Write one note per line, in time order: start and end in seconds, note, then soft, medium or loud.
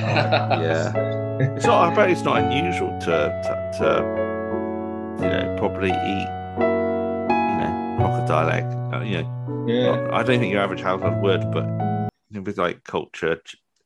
0.00 2.31 A2 medium
0.00 0.90 C#5 soft
0.00 0.17 E5 medium
0.20 0.96 F#5 medium
0.94 1.62 A3 soft
0.94 1.62 C#4 soft
0.94 1.62 G#4 soft
0.94 2.31 C#5 medium
0.94 1.67 E5 medium
1.64 2.32 A3 soft
1.64 2.33 C#4 soft
1.64 2.33 G#4 soft
1.64 2.30 G#5 medium
2.35 5.16 F#2 medium
2.35 3.76 A4 medium
2.35 3.10 F#5 medium
3.11 3.44 E5 medium
3.45 3.78 E5 medium
3.79 4.47 A3 soft
3.79 4.48 E4 soft
3.79 4.48 F#4 soft
3.79 4.13 A4 soft
3.79 4.15 C#5 medium
4.15 5.16 A4 medium
4.15 5.24 C#5 medium
4.51 5.18 A3 soft
4.51 5.18 E4 soft
4.51 5.19 F#4 soft
5.19 7.95 F#2 medium
5.19 6.54 A#4 medium
5.19 5.92 E5 medium
5.90 6.60 F#5 medium
6.57 7.25 A#3 medium
6.57 7.25 E4 soft
6.57 7.25 F#4 medium
6.57 7.96 A#4 medium
6.57 7.25 E5 medium
7.27 7.97 A#3 soft
7.27 7.97 E4 soft
7.27 7.97 F#4 soft
7.27 8.02 G#5 loud
7.98 11.00 B2 medium
7.98 10.22 D5 medium
7.98 10.22 F#5 medium
9.47 10.23 B3 soft
9.47 10.24 D4 soft
9.47 10.24 A4 soft
9.84 10.61 C#5 medium
10.26 11.03 B3 soft
10.26 11.03 D4 soft
10.26 11.03 A4 soft
11.02 12.09 A2 soft
11.02 11.82 E5 medium
11.43 12.09 E3 soft
11.80 12.09 G#3 soft
11.80 12.09 F#5 medium